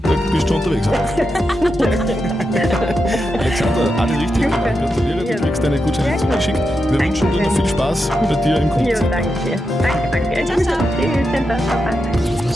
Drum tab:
HH |x-x-x-x-x-x---x-x---x-x-x---xxxx|x-x-x-x-x-x-o-x-x---x-x-x---xxxx|x-x-x-x-x-x---x-x---x-x-x---xxxx|x-x-x-x-x-x-o-x-x---x-x-xxxxx-x-|
CP |----------------x---------------|----------------x---------------|----------------x---------------|----------------x---------------|
BD |o-----o-----------------o-------|o-------------o-----o-------o---|o-----o-----------------o-------|o-------------o-----o-------o---|

HH |x-x-x-x-x-x---x-x---x-x-x---xxxx|x-x-x-x-x-x-o-x-x---x-x-x---xxxx|x-x-x-x-x-x---x-x---x-x-x---xxx-|
CP |----------------x---------------|----------------x---------------|----------------x---------------|
BD |o-----o-----------------o-------|o-------------o-----o-------o---|o-----o-----------------o-------|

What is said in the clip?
da bist du unterwegs. am Tag. Alexandra, alles richtig gemacht. Gratuliere, du Ja. kriegst deine Gutscheine zugeschickt. Wir Danke wünschen dir noch viel Spaß bei dir im Ja, Kundencenter. danke. Danke, danke. Ciao, ciao. Tschüss, schönen Tag, Baba.